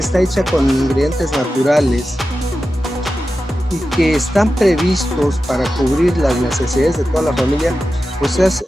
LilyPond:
<<
  \new Staff \with { instrumentName = "Synth arpeggio sound" } { \time 4/4 \key fis \phrygian \tempo 4 = 139 r8. b16 b16 r8. b16 b16 b'16 r16 b16 b16 r8 | b16 b16 r8. b16 b16 r8. b16 b16 r8. b16 | b16 r8. b16 b16 r8. b16 b16 r8. b16 b16 | r8. b16 b16 r8. b16 b16 r8. b16 b16 r16 |
r8 b16 b16 r8. b16 b16 r8. b16 b16 r8 | }
  \new Staff \with { instrumentName = "Synth stab" } { \time 4/4 \key fis \phrygian r1 | r2 r8 <d b fis'>8 r4 | r2 r8 <d b fis'>8 r4 | r2 r8 <d b fis'>8 r4 |
r1 | }
  \new Staff \with { instrumentName = "Synth drone" } { \clef bass \time 4/4 \key fis \phrygian b,1 | b,1~ | b,1~ | b,1~ |
b,1 | }
  \new Staff \with { instrumentName = "Sub bass" } { \clef bass \time 4/4 \key fis \phrygian r16 b,,16 b,,16 b,,16 r16 b,,16 b,,16 b,,16 r16 b,,16 b,,16 b,,16 r4 | r16 b,,16 b,,16 b,,16 r16 b,,16 b,,16 b,,16 r16 b,,16 b,,16 b,,16 r16 b,,16 b,,16 b,,16 | r16 b,,16 b,,16 b,,16 r16 b,,16 b,,16 b,,16 r16 b,,16 b,,16 b,,16 r16 b,,16 b,,16 b,,16 | r16 b,,16 b,,16 b,,16 r16 b,,16 b,,16 b,,16 r16 b,,16 b,,16 b,,16 r16 b,,16 b,,16 b,,16 |
r16 b,,16 b,,16 b,,16 r16 b,,16 b,,16 b,,16 r16 b,,16 b,,16 b,,16 r16 b,,16 b,,16 b,,16 | }
  \new DrumStaff \with { instrumentName = "Drums" } \drummode { \time 4/4 <hh bd>16 <hh toml>16 hho16 hh16 <hc hh bd>16 hh16 <hc hho>16 <hh toml>16 <hh bd>16 hh16 hho16 hh16 <hc hh>16 <hh toml>16 hho16 hh16 | <cymc hh bd cymr>16 <hh toml>16 <hho cymr>16 hh16 <hc hh bd cymr>16 hh16 <hho cymr>16 <hh toml>16 <hh bd cymr>16 hh16 <hc hho cymr>16 hh16 <hc hh bd cymr>16 <hh toml>16 <hho cymr>16 hh16 | <hh bd cymr>16 hh16 <hho cymr>16 <hh toml>16 <hc hh bd cymr>16 hh16 <hc hho cymr>16 hh16 <hh bd cymr>16 <hh toml>16 <hho cymr>16 hh16 <hc hh bd cymr>16 hh16 <hho cymr>16 <hh toml>16 | <hh bd cymr>16 hh16 <hho cymr>16 hh16 <hc hh bd cymr>16 <hh toml>16 <hho cymr>16 hh16 <hh bd cymr>16 hh16 <hc hho cymr>16 <hh toml>16 <hc hh bd cymr>16 hh16 <hho cymr>16 hh16 |
<hh bd cymr>16 <hh toml>16 <hho cymr>16 hh16 <hc hh bd cymr>16 hh16 <hc hho cymr>16 <hh toml>16 <hh bd cymr>16 hh16 <hho cymr>16 hh16 <hc hh bd cymr>16 <hh toml>16 <hho cymr>16 hh16 | }
>>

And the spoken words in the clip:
está hecha con ingredientes naturales y que están previstos para cubrir las necesidades de toda la familia, pues es,